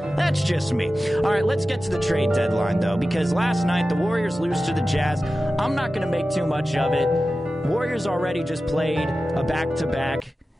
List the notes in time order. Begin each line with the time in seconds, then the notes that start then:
Already playing: D4 G4 D5
0.02 C2 E4 C5
0.21 G2
0.41 E3
0.60 A3
0.80 D4
1.00 A3
1.19 E3
1.38 G2
1.57 E3
1.76 A3
1.93 E3 F4 D5
2.12 G2
2.30 A#1 A#4 F5
2.48 F2
2.68 F3
2.85 C4
3.05 D4
3.23 F4
3.40 D4 A#4 G5
3.58 C4
3.78 D4 C5 A5
3.97 F4
4.15 C4
4.33 F3
4.50 C2 A#4 G5
4.68 G2
4.85 D#3
5.03 C4
5.22 D4 G4 D#5
5.41 D#4
5.58 D4
5.77 C4
5.94 D4 G4 D5
6.13 D#4
6.34 C4
6.55 D#3
6.74 E2 B4 G5
6.94 B2
7.11 E3
7.28 B3
7.45 D4
7.64 E4
7.81 D4
8.00 B3
8.19 D4
8.39 E4
8.57 B3
8.76 E3
8.96 E2 C#5 A5
9.14 B2
9.33 E3
9.53 B3
9.70 D4
9.89 E4
10.08 B4